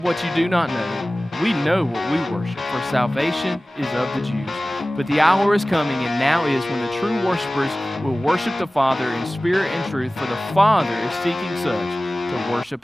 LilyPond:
\new Staff \with { instrumentName = "Distorted electric guitar" } { \clef bass \time 4/4 \key bes \dorian \tempo 4 = 95 <bes, f bes>8 <bes, f>8 <c g c'>8 <bes, f>8 <bes, f bes>8 <bes, f>8 <ges des' ges'>8 <bes, f>8 | <des aes des'>8 <des aes>8 <ees bes ees'>8 r8 <des aes des'>8 <des aes>8 <f c' f'>8 <des aes>8 | <des aes des'>8 <des aes>8 <ees bes ees'>8 <bes f' bes'>2 <des aes des'>8 | <aes, ees aes>8 <aes, ees>8 <bes, f bes>8 r8 <aes, ees aes>8 <aes, ees>8 <des aes des'>8 <aes, ees>8 |
<aes, ees aes>8 <aes, ees>8 <bes, f bes>8 <f c' f'>2 <aes, ees aes>8 | }